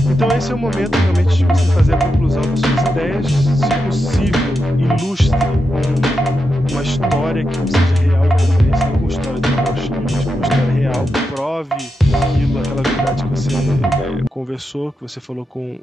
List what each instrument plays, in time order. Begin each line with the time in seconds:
Already playing: wobble bass F#1
0.22 low woodblock
0.30 wobble bass F1, closed hi-hat, low woodblock
0.73 wobble bass E1, closed hi-hat
0.86 closed hi-hat
0.94 wobble bass F2, snare, clap
1.15 closed hi-hat
1.50 low woodblock
1.58 open hi-hat
1.79 wobble bass F1, kick
1.92 low woodblock
2.01 closed hi-hat, low woodblock
2.14 kick
2.43 closed hi-hat
2.56 closed hi-hat
2.64 wobble bass F1, snare, clap
2.77 low woodblock
2.86 closed hi-hat, low woodblock
3.28 wobble bass F#1, open hi-hat
3.63 low woodblock
3.71 wobble bass F1, snare, closed hi-hat, low woodblock
4.13 kick, closed hi-hat
4.27 closed hi-hat
4.34 wobble bass F1, snare, clap
4.56 closed hi-hat
4.79 wobble bass E1
4.90 low woodblock
4.98 open hi-hat
5.20 wobble bass F1, kick
5.33 low woodblock
5.41 closed hi-hat, low woodblock
5.54 kick
5.83 closed hi-hat
5.97 closed hi-hat
6.04 wobble bass F1, snare, clap
6.18 low woodblock
6.26 closed hi-hat, low woodblock
6.69 wobble bass F#1, open hi-hat
7.03 low woodblock
7.11 wobble bass F1, closed hi-hat, low woodblock
7.54 wobble bass E1, closed hi-hat
7.67 closed hi-hat
7.75 wobble bass F2, snare, clap
7.96 closed hi-hat
8.31 low woodblock
8.38 open hi-hat
8.60 wobble bass F1, kick
8.73 low woodblock
8.81 closed hi-hat, low woodblock
8.95 kick
9.24 closed hi-hat
9.37 closed hi-hat
9.45 wobble bass F1, snare, clap
9.58 low woodblock
9.66 closed hi-hat, low woodblock
10.09 wobble bass F#1, open hi-hat
10.43 low woodblock
10.51 wobble bass F1, snare, closed hi-hat, low woodblock
10.94 closed hi-hat
11.07 closed hi-hat
11.15 snare, clap
11.37 closed hi-hat
11.71 low woodblock
11.79 open hi-hat
12.00 wobble bass F1, kick, crash
12.14 low woodblock
12.22 closed hi-hat, low woodblock
12.35 kick
12.65 closed hi-hat
12.78 closed hi-hat
12.86 wobble bass F1, snare, clap
12.99 low woodblock
13.07 closed hi-hat, low woodblock
13.49 wobble bass F#1, open hi-hat
13.84 low woodblock
13.92 wobble bass F1, closed hi-hat, low woodblock